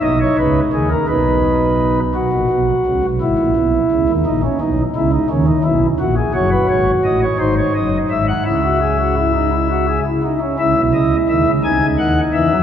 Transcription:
<<
  \new Staff \with { instrumentName = "Pipe organ" } { \time 6/8 \key b \major \tempo 4. = 57 << { dis''16 cis''16 b'8 gis'16 ais'16 b'4. | r2. | r2. | \key cis \minor cis''16 b'16 cis''8 dis''16 cis''16 bis'16 cis''16 dis''8 e''16 fis''16 |
e''2~ e''8 r8 | e''8 dis''8 e''8 gis''8 fis''8 e''8 | } \\ { dis'4. dis'4. | fis'4. e'4. | dis'16 cis'16 dis'8 e'16 dis'16 cis'16 dis'16 e'8 fis'16 gis'16 | fis'4. dis'4. |
e'16 fis'16 gis'16 fis'16 e'16 dis'16 e'16 fis'16 gis'16 e'16 dis'16 cis'16 | e'4. dis'4. | } >> }
  \new Staff \with { instrumentName = "Pipe organ" } { \clef bass \time 6/8 \key b \major <b,, b,>8 <cis, cis>8 <dis, dis>8 <b,, b,>4. | <b,, b,>16 <ais,, ais,>16 <b,, b,>8 <cis, cis>16 <b,, b,>16 <gis,, gis,>16 <ais,, ais,>16 <b,, b,>8 <cis, cis>16 <dis, dis>16 | <ais,, ais,>8 <b,, b,>8 <cis, cis>8 <dis, dis>8 <b,, b,>8 <ais,, ais,>8 | \key cis \minor <fis,, fis,>8 <gis,, gis,>8 <a,, a,>8 <gis,, gis,>8 <fis,, fis,>8 <gis,, gis,>8 |
<cis, cis>2~ <cis, cis>8 r8 | <cis, cis>16 <b,, b,>16 <cis, cis>8 <dis, dis>16 <cis, cis>16 <bis,, bis,>16 <cis, cis>16 <dis, dis>8 <e, e>16 <fis, fis>16 | }
>>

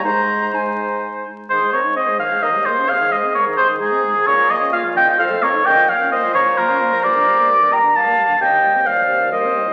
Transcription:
<<
  \new Staff \with { instrumentName = "Oboe" } { \time 3/4 \key aes \major \tempo 4 = 130 c''4 c''4. r8 | c''8 des''8 ees''8 f''8 ees''8 c''8 | f''8 ees''8 des''8 c''8 aes'4 | des''8 ees''8 f''8 g''8 f''8 des''8 |
g''8 f''8 ees''8 des''8 bes'4 | \key g \minor d''4. bes''8 a''4 | g''4 f''4 ees''4 | }
  \new Staff \with { instrumentName = "Flute" } { \time 3/4 \key aes \major bes''4 aes''4 r4 | aes'8 bes'8 c''8 des''8 bes'8 aes'8 | des''8 c''8 bes'8 aes'8 ees'4 | bes'8 c''8 des''8 ees''8 c''8 bes'8 |
ees''8 des''8 c''8 bes'8 f'4 | \key g \minor bes'4. g''8 f''4 | ees''4 d''4 c''4 | }
  \new Staff \with { instrumentName = "Clarinet" } { \time 3/4 \key aes \major ees'4 ees'4. r8 | r4 c''2 | aes'2.~ | aes'4 f'4 a'4 |
bes'4 c''2~ | \key g \minor c''4 bes'4. r8 | g'4 c''4 bes'4 | }
  \new Staff \with { instrumentName = "French horn" } { \clef bass \time 3/4 \key aes \major aes4 aes4. r8 | ees16 aes16 c'16 ees'16 c'16 aes16 ees16 aes16 ees16 g16 bes16 des'16 | c16 ees16 aes16 c'16 aes16 ees16 c16 ees16 aes16 c'16 aes16 ees16 | des16 f16 bes16 des'16 bes16 f16 des16 f16 f16 a16 c'16 ees'16 |
des16 f16 bes16 des'16 bes16 f16 des16 f16 bes16 des'16 bes16 f16 | \key g \minor bes,16 d16 g16 bes16 g16 d16 bes,16 d16 g16 bes16 g16 d16 | c16 ees16 g16 c'16 g16 ees16 c16 ees16 g16 c'16 g16 ees16 | }
  \new Staff \with { instrumentName = "Bassoon" } { \clef bass \time 3/4 \key aes \major aes,2~ aes,8 r8 | aes,2 ees,4 | aes,2. | bes,2 f,4 |
bes,2. | \key g \minor g,2~ g,8 r8 | ees,2. | }
>>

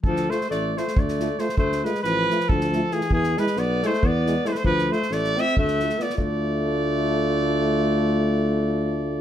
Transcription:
<<
  \new Staff \with { instrumentName = "Trumpet" } { \time 7/8 \tempo 4 = 137 a'8 c''8 d''8 c''8 d''4 c''8 | c''8 b'8 b'4 a'4 gis'8 | gis'8 b'8 d''8 c''8 d''4 c''32 b'32 c''16 | b'8 c''8 d''8 e''8 e''4 d''8 |
d''2.~ d''8~ | d''2.~ d''8 | }
  \new Staff \with { instrumentName = "French horn" } { \time 7/8 r8 f'8 r8 f'8 r8 f'8 f'8 | r8 f'8 r8 f'8 r8 f'8 f'8 | r8 e'8 r8 e'8 r8 e'8 e'8 | r8 f'8 r8 f'8 r8 f'8 f'8 |
f'2.~ f'8~ | f'2.~ f'8 | }
  \new Staff \with { instrumentName = "Alto saxophone" } { \time 7/8 f8 a8 a8 a8 a4 a8 | a8 gis8 f4 f4 e8 | e8 gis8 b8 a8 b4 a32 gis32 a16 | f8 a8 a8 c'8 a4 b8 |
a2.~ a8~ | a2.~ a8 | }
  \new Staff \with { instrumentName = "Euphonium" } { \time 7/8 r8 a8 r8 a8 r8 a8 a8 | r8 a8 r8 a8 r8 a8 a8 | r8 gis8 r8 gis8 r8 gis8 gis8 | r8 a8 r8 a8 r8 a8 a8 |
a2.~ a8~ | a2.~ a8 | }
  \new Staff \with { instrumentName = "Tuba" } { \clef bass \time 7/8 d,4 a,,4 d,4. | d,4 a,,4 d,4. | e,4 b,,4 e,4. | d,4 a,,4 d,4. |
d,2.~ d,8~ | d,2.~ d,8 | }
  \new DrumStaff \with { instrumentName = "Drums" } \drummode { \time 7/8 bd16 sn16 sn16 sn16 sn8 sn16 sn16 bd16 sn16 sn8 sn16 sn16 | bd16 sn16 sn16 sn16 sn8 sn16 sn16 bd16 sn16 sn8 sn16 sn16 | bd16 sn16 sn16 sn16 sn8 sn16 sn16 bd8 sn8 sn16 sn16 | bd16 sn16 sn16 sn16 sn16 sn16 sn16 sn16 bd16 sn16 sn16 sn16 sn16 sn16 |
bd4 r4 r4. | r4 r4 r4. | }
>>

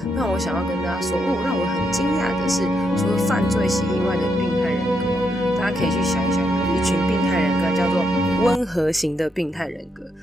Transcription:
<<
  \new Staff \with { instrumentName = "Violin section" } { \time 6/8 \key ees \minor \tempo 4. = 42 bes'2. | ces''2. | bes'2. | }
  \new Staff \with { instrumentName = "Grand piano" } { \time 6/8 \key ees \minor ees,8 des'8 ges'8 des'8 bes'8 des'8 | aes,8 ces'8 ges'8 ces'8 ces''8 ces'8 | ees,8 des'8 ges'8 des'8 bes'8 des'8 | }
  \new Staff \with { instrumentName = "Viola" } { \time 6/8 \key ees \minor des'2.~ | des'4. ces'4. | des'2. | }
  \new Staff \with { instrumentName = "Cello" } { \clef bass \time 6/8 \key ees \minor ges2.~ | ges2. | ges2. | }
>>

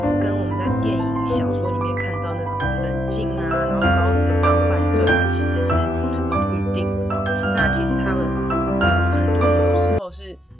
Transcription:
\new Staff \with { instrumentName = "Grand piano" } { \time 2/4 \key c \major \tempo 4 = 96 << { d'4 c'4 | b4. r8 | <g'' g'''>4. <e'' e'''>8 | <f'' f'''>4 <d'' d'''>4 |
<g'' g'''>4 <e'' e'''>4 | <d'' d'''>4 r16 <e'' e'''>16 <g'' g'''>16 <f'' f'''>16 | <g'' g'''>4. <e'' e'''>8 | <f'' f'''>4 <d'' d'''>4 | } \\ { g,,16 g'16 d''16 b''16 a,,16 e'16 a''16 c'''16 | g,,16 g'16 b''16 d'''16 b'''16 d'''16 g''16 b''16 | c,16 c''16 e'16 g'16 e'16 g'16 c''16 g16 | f,16 a'16 d'16 a'16 d'16 a'16 d'16 a16 |
f,16 g'16 d'16 b'16 e,16 g'16 c'16 g'16 | g,16 g'16 b16 g'16 b16 g'16 b16 g16 | c,16 e'16 c'16 g'16 c'16 g'16 e'16 g16 | f,16 f'16 d'16 a'16 d'16 a'16 f'16 a16 | } >> }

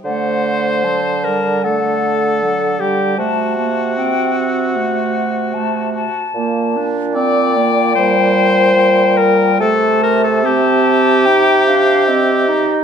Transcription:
<<
  \new Staff \with { instrumentName = "Flute" } { \time 4/4 \key g \minor \tempo 4 = 75 fis''4 a''4 fis''4 fis''8 g''8 | a''8 a''8 g''8 fis''4. a''8 a''8~ | a''8 r8 g''2 g''4 | a''4 a''4 g''8 f''8 ees''4 | }
  \new Staff \with { instrumentName = "French horn" } { \time 4/4 \key g \minor c''4. bes'8 a'4. g'8 | fis'1 | r4 d''4 c''4. bes'8 | a'8 bes'16 a'16 g'2. | }
  \new Staff \with { instrumentName = "Oboe" } { \time 4/4 \key g \minor c''4. bes'8 a'4. g'8 | fis'1 | r4 d''4 c''4. bes'8 | a'8 bes'16 a'16 g'2. | }
  \new Staff \with { instrumentName = "Clarinet" } { \time 4/4 \key g \minor a4 fis8 g8 a4 fis8 g8 | a8 bes8 c'4 a4 a8 r8 | bes8 d'8 c'8 bes8 g4 g4 | a4 c'4 ees'8 d'8 c'8 ees'8 | }
  \new Staff \with { instrumentName = "Bassoon" } { \clef bass \time 4/4 \key g \minor d1 | c2.~ c8 r8 | bes,1 | c2.~ c8 r8 | }
>>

